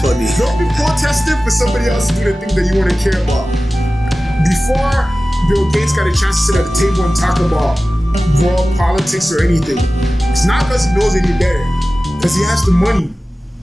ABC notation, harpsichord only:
X:1
M:4/4
L:1/8
Q:"Swing 16ths" 1/4=74
K:Ador
V:1 name="Harpsichord"
[CEF]4 [G,DF]4 | [B,CG]8 | [CEF]4 [G,DF]4 | [B,CG]8 |]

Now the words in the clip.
funny. Don't be protesting for somebody else to do the things that you want to care about. Before Bill Gates got a chance to sit at the table and talk about world politics or anything, it's not because he knows any better, because he has the money.